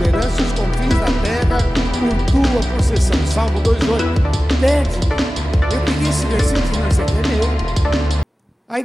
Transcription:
Already playing: E1 E3 B3 E4 G4
0.05 kick, closed hi-hat
0.13 E4 B4 E5, cross-stick
0.22 closed hi-hat, tambourine
0.39 snare, closed hi-hat, tambourine
0.48 tambourine
0.56 open hi-hat, tambourine
0.73 cross-stick, closed hi-hat
0.82 D#1, tambourine
0.91 E4 B4 E5, kick, closed hi-hat, tambourine
1.08 D1, snare, closed hi-hat
1.16 cross-stick
1.25 E2, cross-stick, closed hi-hat, tambourine
1.42 E1, kick, closed hi-hat
1.51 E4 B4 E5, cross-stick
1.59 kick, closed hi-hat, tambourine
1.76 snare, closed hi-hat
1.85 tambourine
1.94 E2, closed hi-hat, tambourine
2.11 F1, closed hi-hat
2.19 cross-stick, tambourine
2.28 B1, kick, closed hi-hat, tambourine
2.36 cross-stick
2.45 snare, closed hi-hat
2.62 B1, closed hi-hat, tambourine
2.71 cross-stick
2.79 kick, closed hi-hat
2.88 cross-stick
2.96 kick, closed hi-hat, tambourine
3.13 D2, snare, closed hi-hat, tambourine
3.22 tambourine
3.31 open hi-hat, tambourine
3.48 cross-stick, closed hi-hat
3.56 tambourine
3.65 kick, closed hi-hat, tambourine
3.82 snare, closed hi-hat
3.91 cross-stick
3.99 E2 E4 B4 E5, cross-stick, closed hi-hat, tambourine
4.16 D2 D3 A3 F4, kick, closed hi-hat
4.25 D4 A4 D5, cross-stick
4.33 kick, closed hi-hat, tambourine
4.51 snare, closed hi-hat
4.59 tambourine
4.68 D2, closed hi-hat, tambourine
4.85 E1, closed hi-hat
4.94 cross-stick, tambourine
5.02 kick, closed hi-hat, tambourine
5.11 D4 A4 D5, cross-stick
5.19 snare, closed hi-hat
5.36 D2, closed hi-hat, tambourine
5.45 cross-stick
5.53 kick, closed hi-hat
5.62 D4 A4 D5, cross-stick
5.71 closed hi-hat, tambourine
5.88 snare, closed hi-hat, tambourine
5.96 tambourine
6.05 open hi-hat, tambourine
6.22 cross-stick, closed hi-hat
6.31 tambourine
6.39 D4 A4 D5, kick, closed hi-hat, tambourine
6.56 snare, closed hi-hat
6.65 cross-stick
6.74 D2, cross-stick, closed hi-hat, tambourine
6.91 D2, kick, closed hi-hat
6.99 D4 A4 D5, cross-stick
7.08 kick, closed hi-hat, tambourine
7.25 snare, closed hi-hat
7.34 tambourine
7.42 D2, closed hi-hat, tambourine
7.59 E1, closed hi-hat
7.68 cross-stick, tambourine
7.76 D2, kick, closed hi-hat, tambourine
7.85 D4 A4 D5, cross-stick
7.94 snare, closed hi-hat
8.11 closed hi-hat, tambourine
8.19 cross-stick

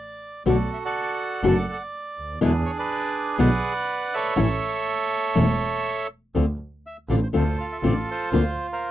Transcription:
Already playing: D5
0.46 B1 B2 D3 A3 B3 F#4 A4 D5
0.73 E5
0.85 A4 D5 F#5
1.43 F#1 B2 D3 A3 B3 F#4
1.48 D5 F#5 A5
1.72 F#5
2.17 D2
2.41 E2 B2 D3 G#3 B3 D4 E4 G#4 B4
2.66 C#5
2.78 G#4 B4 D5
3.38 B1 B2 D3 G#3 B3 E4 B4 D5 F#5
4.14 A4 C#5 E5
4.36 A1 E3 A3 C#4 E4
5.35 E1 E3 A3 C#4 E4
6.35 D2 D3 A3 C4 F4
6.86 E5
7.09 A1 D3 A3 C4 F4 D5
7.23 C5
7.33 D2 D3 A3 C4 F4 A4 C5
7.60 F5
7.72 E5
7.83 A1 D3 A3 C4 F4 D5
8.11 F4 C5
8.32 D2 D3 A#3 C4 F4
8.73 A#4 C5 F5

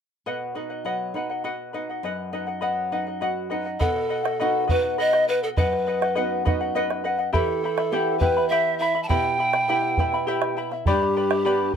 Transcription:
0.26 B2 B4 D#5 F#5
0.55 D#4 B4 D#5 F#5
0.70 D#5 F#5
0.85 F#3 B4 D#5 F#5
1.14 D#4 B4 D#5 F#5
1.30 D#5 F#5
1.44 F#4 B4 D#5 F#5
1.73 D#4 B4 D#5 F#5
1.90 D#5 F#5
2.03 F#2 B4 D#5 F#5
2.33 D#4 B4 D#5 F#5
2.47 D#5 F#5
2.61 F#3 B4 D#5 F#5
2.92 D#4 B4 D#5 F#5
3.07 D#5 F#5
3.21 F#4 B4 D#5 F#5
3.50 D#4 B4 D#5 F#5
3.65 D#5 F#5
3.80 B2 A4 B4 D#5 F#5, bombo low
3.96 bombo rim
4.09 B4 D#5 F#5
4.23 D#5 F#5, bombo rim
4.40 B3 D#4 F#4 B4 D#5 F#5
4.67 B3 D#4 F#4 B4 D#5 F#5, bombo low
4.82 D#5 F#5
4.98 B4 D#5 F#5
5.13 bombo rim
5.28 B4 D#5 F#5
5.43 A4 D#5 F#5
5.57 F#2 B4 D#5 F#5, bombo low
5.73 bombo rim
5.87 B4 D#5 F#5
6.02 D#5 F#5, bombo rim
6.15 B3 D#4 F#4 B4 D#5 F#5
6.45 B3 D#4 F#4 B4 D#5 F#5, bombo low
6.61 D#5 F#5
6.75 B4 D#5 F#5
6.90 bombo rim
7.04 B4 D#5 F#5
7.18 D#5 F#5
7.33 E3 E4 G4 A4 E5 G5 B5, bombo low
7.48 bombo rim
7.64 E4 E5 G5 B5
7.78 E4 E5 B5, bombo rim
7.92 B3 E4 G4 E5 G5 B5
8.19 B3 E4 G4 B4 E5 G5 B5, bombo low
8.37 E4 E5 B5
8.49 E4 G4 E5 G5 B5
8.79 E4 E5 G5 B5
8.95 E4 E5 B5
9.03 A5
9.09 B2 E4 G4 E5 G5 B5, bombo low
9.24 bombo rim
9.39 E4 E5 G5 B5
9.53 E4 E5 B5, bombo rim
9.68 B3 E4 G4 E5 G5 B5
9.82 bombo rim
9.97 B3 E4 G4 E5 G5 B5, bombo low
10.12 E4 E5 B5, bombo rim
10.27 E4 G4 E5 G5 B5
10.42 bombo rim
10.57 E4 E5 G5 B5
10.72 E4 E5 B5, bombo rim
10.86 G2 G4 B4 D5 G5 B5, bombo low
11.02 bombo rim
11.17 B4 D5 G5 B5
11.31 B4 D5 B5, bombo rim
11.45 G3 B3 D4 G4 B4 D5 G5 B5

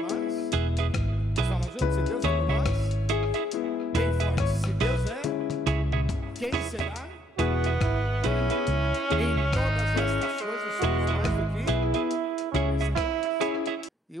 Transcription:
0.09 G#3 B3 E4, closed hi-hat
0.52 E1 E4 G#4 B4 E5, closed hi-hat
0.77 E4 G#4 B4 E5, closed hi-hat
0.94 G#1, kick, cross-stick, closed hi-hat
1.36 B1 E4 G#4 B4 E5, closed hi-hat
1.63 closed hi-hat
1.79 C#2 G#3 C#4 E4 B4, closed hi-hat
2.06 closed hi-hat
2.22 D#2 E4 G#4 C#5 E5, closed hi-hat
2.48 C#2 E4 G#4 C#5 E5
2.66 G#1, kick, cross-stick, closed hi-hat
2.91 closed hi-hat
3.09 E4 G#4 C#5 E5, closed hi-hat
3.34 E4 G#4 C#5 E5, closed hi-hat
3.51 G#3 B3 E4, closed hi-hat
3.94 E1 E4 G#4 B4 E5, closed hi-hat
4.20 E4 G#4 B4 E5, closed hi-hat
4.37 G#1 C#5, kick, cross-stick, closed hi-hat
4.64 cross-stick
4.80 B1 E4 G#4 B4 E5, open hi-hat
5.07 closed hi-hat
5.24 G#3 C#4 E4, closed hi-hat, high tom
5.50 closed hi-hat, high tom
5.67 C#2 E4 G#4 C#5 E5, closed hi-hat
5.92 E4 G#4 C#5 E5, mid tom
6.09 kick, closed hi-hat, mid tom
6.36 closed hi-hat
6.52 E4 G#4 C#5 E5, floor tom, open hi-hat
6.79 E4 G#4 C#5 E5, closed hi-hat, floor tom
6.96 closed hi-hat
7.37 E1 B3 E4 F#4 G#4 B4 E5, closed hi-hat
7.64 E4 G#4 B4 E5, closed hi-hat
7.81 G#1 E4, kick, cross-stick, closed hi-hat
8.23 B1 B3 C#4 E4 G#4 B4 E5, closed hi-hat
8.50 B3 E4 G#4 B4 E5, closed hi-hat
8.67 C#2, closed hi-hat
8.94 closed hi-hat
9.08 D#2 C#4 E4 G#4, closed hi-hat
9.12 G#4 C#5 E5
9.36 C#2 E4 G#4 C#5 E5
9.53 G#1 D#4, kick, cross-stick, closed hi-hat
9.79 closed hi-hat
9.95 C#4 E4 G#4 C#5 E5, closed hi-hat
10.22 E4 G#4 C#5 E5, closed hi-hat
10.38 G#3, closed hi-hat
10.80 E1 B3 E4 F#4 G#4, closed hi-hat
10.84 G#4 B4 E5
11.07 E4 G#4 B4 E5, closed hi-hat
11.23 G#1 E4, kick, cross-stick, closed hi-hat
11.66 B1 B3 E4 G#4 B4 E5, closed hi-hat
11.93 B3 E4 G#4 B4 E5, closed hi-hat
12.11 closed hi-hat
12.38 closed hi-hat
12.52 C#2 C#4 E4 G#4, closed hi-hat
12.56 G#4 C#5 E5
12.81 E4 G#4 C#5 E5
12.95 E4, kick, cross-stick, closed hi-hat
13.23 closed hi-hat
13.40 C#4 E4 G#4 C#5 E5, closed hi-hat
13.66 E4 G#4 C#5 E5, closed hi-hat
13.83 closed hi-hat

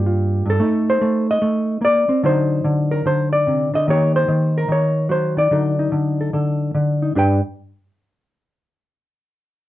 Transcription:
Already playing: G2 A#3 G4
0.06 F4
0.46 G2
0.50 A4
0.60 A3 D#4
0.90 C5
1.01 A3
1.31 D#5
1.42 A3
1.81 A#3 D5
2.09 C4
2.23 D3 F#3 D#4 C5
2.64 D3
2.91 A#4
3.06 D3 C5
3.33 D5
3.47 C3
3.74 D3 D#5
3.88 D#3 A#3 D#4 G4 C#5
4.16 C5
4.28 D#3
4.58 A#4
4.68 D#3 C#5
5.09 F#3 C5
5.37 D#3 D5
5.51 D3 F#3 D#4 A4
5.79 D#4
5.92 D3
6.21 A4
6.33 D3 A4
6.75 D3
7.02 D#4
7.15 G2 D4 G4 B4 G5

